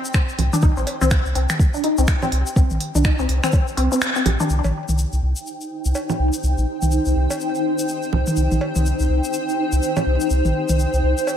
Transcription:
Already playing: G5
0.05 shaker
0.14 C4, finger snap, kick, shaker
0.29 shaker
0.38 C2, open hi-hat, low conga
0.53 D4, high tom, shaker
0.62 C2 D#4, kick, shaker
0.77 A#1 C4, shaker
0.87 open hi-hat, cowbell
1.01 C2 C4, high tom, shaker
1.11 finger snap, kick, shaker
1.26 C2, shaker
1.35 C2 C4, open hi-hat
1.49 finger snap, high tom, shaker
1.59 kick, shaker
1.74 D4, shaker
1.84 D#4, open hi-hat
1.98 C2 C4, shaker
2.07 finger snap, kick, shaker
2.22 C4, cowbell, low conga, shaker
2.32 C2, open hi-hat
2.47 shaker
2.56 C2 C4, kick, shaker
2.70 A#1, high tom, shaker
2.80 open hi-hat
2.95 C2 D4, high tom, shaker
3.05 D#4, finger snap, kick, shaker
3.19 C2 C4, shaker
3.29 C2, open hi-hat
3.43 C4, finger snap, high tom, shaker
3.52 kick, cowbell, shaker
3.68 shaker
3.77 C2 C4, open hi-hat
3.92 C4, shaker
4.01 finger snap, shaker
4.15 C4, shaker
4.26 A#1 G4, open hi-hat, low conga
4.40 D4, high tom, shaker
4.50 C2 D#4, shaker
4.64 A#1, high tom, cowbell, shaker
4.83 G5
4.89 C2, high tom, shaker
4.98 shaker
5.13 C2, shaker
5.22 C2 C5
5.36 shaker
5.47 shaker
5.61 shaker
5.85 C2, shaker
5.95 cowbell, shaker
6.09 low conga, shaker
6.19 C2
6.33 shaker
6.43 C2, shaker
6.58 A#1, shaker
6.82 C2, high tom, shaker
6.91 shaker
7.05 C2, shaker
7.16 C2
7.30 cowbell, shaker
7.41 shaker
7.55 shaker
7.79 shaker
7.88 shaker
8.03 shaker
8.13 C2, low conga
8.27 high tom, shaker
8.36 C2, shaker
8.51 A#1, high tom, shaker
8.61 cowbell
8.76 C2, high tom, shaker
8.86 shaker
9.00 C2, shaker
9.09 C2
9.24 shaker
9.33 shaker
9.49 shaker
9.72 C2, shaker
9.83 shaker
9.96 cowbell, low conga, shaker
10.06 C2
10.21 shaker
10.30 C2, shaker
10.45 A#1, high tom, shaker
10.69 C2, high tom, shaker
10.79 shaker
10.93 C2, shaker
11.03 C2
11.18 shaker
11.27 cowbell, shaker

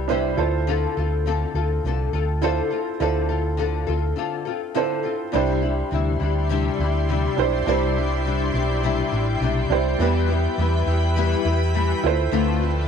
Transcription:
Already playing: C2 D4 E4 G4 B4
0.08 C3 G3 B3 D4 E4 G4 C5
0.37 D2 C4 E4 F4 A4 C5
0.67 D3 C4 F4 A4
0.97 D2 C4 F4 A4
1.26 D3 C4 F4 A4
1.54 D2 C4 F4 A4
1.84 C2 D3 C4 F4 A4
2.13 D2 C4 F4 A4
2.42 D3 C4 E4 F4 A4 C5
2.71 C4 F4 A4
3.00 D2 D3 C4 E4 F4 A4 C5
3.29 C4 F4 A4
3.57 D3 C4 F4 A4
3.87 D2 C4 F4 A4
4.16 D3 C4 F4 A4
4.45 C4 F4 A4
4.75 D3 C4 E4 F4 A4 C5
5.03 C4 F4 A4
5.32 C2 C3 G3 D4 E4 G4 C5 D5 G5 C6
5.62 G3 D4 E4
5.91 D2 C3 G3 D4 E4
6.20 D2 G3 D4 E4
6.49 C3 G3 D4 E4
6.79 D2 D4 E4
6.83 G3
7.09 C3 G3 D4 E4
7.37 B1 G3 D4 E4 G4 C5
7.66 C2 C3 G3 D4 E4 G4 C5
7.96 G3 D4 E4
8.25 C3 G3 D4 E4
8.54 B1 G3 D4 E4
8.83 C3 G3 D4 E4
9.12 A1 G3 D4 E4
9.40 B1 C3 G3 D4 E4
9.69 C2 G3 D4 E4 G4 C5
9.99 E2 E3 G3 B3 E4 G4 B4 B5
10.28 G3 B3 E4
10.58 E2 E3 G3 B3 E4
10.86 E2 G3 B3 E4
11.16 E3 G3 B3 E4
11.45 E2 G3 B3 E4
11.74 E3 G3 B3 E4
12.04 D2 F3 A3 C4 E4 F4 A4 C5 D5 A5 C6
12.32 D2 D3 A3 C4 F4
12.61 A3 C4 F4

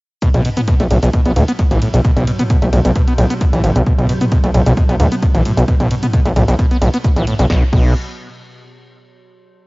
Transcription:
0.22 B2 F#3, kick, closed hi-hat, ride, shaker
0.35 B1 B2, closed hi-hat, mid tom, ride, shaker
0.45 B2, open hi-hat, ride
0.57 B3, closed hi-hat, mid tom, ride, shaker
0.68 B2, kick, closed hi-hat, ride, shaker
0.80 B1 A3, closed hi-hat, ride, shaker
0.91 B1 A2, open hi-hat, ride
1.03 B1 B2, closed hi-hat, ride, shaker
1.13 B2, kick, closed hi-hat, ride, shaker
1.25 B1 B3, closed hi-hat, ride, shaker
1.36 D2 A2, open hi-hat, ride
1.48 B3, closed hi-hat, ride, shaker
1.59 B2, kick, closed hi-hat, ride, shaker
1.71 A1 E3, closed hi-hat, mid tom, ride, shaker
1.82 A2, open hi-hat, ride
1.94 B1 B2, closed hi-hat, ride, shaker
2.04 B2, kick, closed hi-hat, ride, shaker
2.16 B1 B2, closed hi-hat, mid tom, ride, shaker
2.27 B2, open hi-hat, ride
2.39 B3, closed hi-hat, mid tom, ride, shaker
2.50 B2, kick, closed hi-hat, ride, shaker
2.62 B1 A3, closed hi-hat, ride, shaker
2.73 B1 A2, open hi-hat, ride
2.85 B1 B2, closed hi-hat, ride, shaker
2.95 B2, kick, closed hi-hat, ride, shaker
3.07 B3, closed hi-hat, ride, shaker
3.18 B1 A2, open hi-hat, ride
3.30 B3, closed hi-hat, ride, shaker
3.41 B2, kick, closed hi-hat, ride, shaker
3.53 B1 E3, closed hi-hat, mid tom, ride, shaker
3.63 A1 A2, open hi-hat, ride
3.75 B1 B2, closed hi-hat, ride, shaker
3.86 B2, kick, closed hi-hat, ride, shaker
3.98 B1 B2, closed hi-hat, mid tom, ride, shaker
4.09 B2, open hi-hat, ride
4.21 B3, closed hi-hat, mid tom, ride, shaker
4.32 B2, kick, closed hi-hat, ride, shaker
4.44 B1 A3, closed hi-hat, ride, shaker
4.54 B1 A2, open hi-hat, ride
4.66 B1 B2, closed hi-hat, ride, shaker
4.77 B2, kick, closed hi-hat, ride, shaker
4.89 B1 B3, closed hi-hat, ride, shaker
5.00 D2 A2, open hi-hat, ride
5.12 B3, closed hi-hat, ride, shaker
5.23 B2, kick, closed hi-hat, ride, shaker
5.35 A1 E3, closed hi-hat, mid tom, ride, shaker
5.45 A2, open hi-hat, ride
5.57 B1 B2, closed hi-hat, ride, shaker
5.68 B2, kick, closed hi-hat, ride, shaker
5.80 B1 B2, closed hi-hat, mid tom, ride, shaker
5.91 B2, open hi-hat, ride
6.03 B3, closed hi-hat, mid tom, ride, shaker
6.14 B2, kick, closed hi-hat, ride, shaker
6.26 B1 A3, closed hi-hat, ride, shaker
6.36 B1 A2, open hi-hat, mid tom, ride
6.48 B1 B2, closed hi-hat, ride, shaker
6.59 B2, kick, closed hi-hat, ride, shaker
6.71 B3, closed hi-hat, ride, shaker
6.82 B1 A2, open hi-hat, ride
6.94 B3, closed hi-hat, ride, shaker
7.04 B2, kick, closed hi-hat, ride, shaker
7.16 B1 E3, closed hi-hat, mid tom, ride, shaker
7.27 A2, open hi-hat, ride
7.39 B1 B2, closed hi-hat, ride, shaker
7.50 B1 B2, kick, snare
7.73 B1 B2, kick, crash

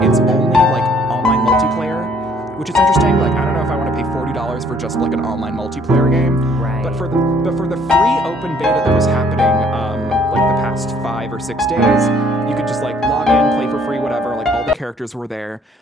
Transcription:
Already playing: C5 D#5 G#5
0.00 A2
0.04 C3 F#3
0.11 D#4
0.55 A5
0.59 C5 F#5
1.24 A3 B5
1.48 B5
1.52 D#5 F#5
2.75 C#5 G5 A#5
2.95 D#2 C#3 G3 F4
4.92 D#3 A#3 G4
5.89 C2 C3 A#3 E4
7.12 E3 C4 E4
7.90 E5 G5 A#5
8.64 C5 D#5 G#5
8.85 F2 C3 G#3 D#4
9.39 C5 D#5 G5
10.11 G5
10.34 C3 G3 C4 A#5
10.39 D#5
11.59 G#5
11.77 A#2 G#3
11.82 C4 C5 D5 G#5
11.87 D4
13.03 G#5
13.27 A#3 C5 D5 G5
13.31 D4
14.46 F5
14.68 D#5

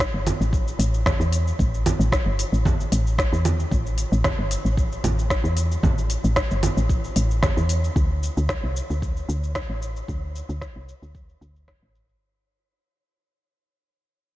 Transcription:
0.00 kick, snare, shaker
0.14 G1
0.27 open hi-hat, low conga, shaker
0.41 A1, shaker
0.53 kick, shaker
0.68 shaker
0.79 A1, open hi-hat, shaker
0.94 shaker
1.06 kick, snare, low conga, shaker
1.20 E2, shaker
1.33 open hi-hat, shaker
1.48 shaker
1.59 A1, kick, shaker
1.74 shaker
1.86 open hi-hat, low conga, shaker
1.99 A1, shaker
2.12 kick, snare, shaker
2.26 G1
2.39 open hi-hat, shaker
2.53 A1, shaker
2.65 kick, low conga, shaker
2.80 shaker
2.92 A1, open hi-hat, shaker
3.07 shaker
3.18 kick, snare, shaker
3.32 E2, shaker
3.45 open hi-hat, low conga, shaker
3.60 shaker
3.71 A1, kick, shaker
3.86 shaker
3.98 open hi-hat, shaker
4.12 A1, shaker
4.24 kick, snare, low conga, shaker
4.38 G1
4.51 open hi-hat, shaker
4.65 A1, shaker
4.77 kick, shaker
4.92 shaker
5.04 A1, open hi-hat, low conga, shaker
5.19 shaker
5.30 kick, snare, shaker
5.44 E2, shaker
5.57 open hi-hat, shaker
5.72 shaker
5.83 A1, kick, low conga, shaker
5.98 shaker
6.10 open hi-hat, shaker
6.24 A1, shaker
6.36 kick, snare, shaker
6.51 G1, shaker
6.63 open hi-hat, low conga, shaker
6.77 A1, shaker
6.89 kick, shaker
7.04 shaker
7.16 A1, open hi-hat, shaker
7.31 shaker
7.43 kick, snare, low conga, shaker
7.57 E2, shaker
7.69 open hi-hat, shaker
7.84 shaker
7.96 D2, kick, shaker
8.23 shaker
8.37 D2, shaker
8.49 kick, snare, shaker
8.63 C2
8.76 shaker
8.90 D2, shaker
9.02 kick, shaker
9.17 shaker
9.29 D2, shaker
9.44 shaker
9.55 kick, snare, shaker
9.69 A1
9.82 shaker
9.96 shaker
10.08 D2, kick, shaker
10.36 shaker
10.49 D2, shaker
10.62 kick, snare, shaker
10.76 C2
10.89 shaker
11.02 D2, shaker
11.15 kick, shaker
11.29 shaker
11.41 D2, shaker
11.56 shaker
11.68 kick, snare, shaker
11.82 A1
11.95 shaker
12.09 shaker

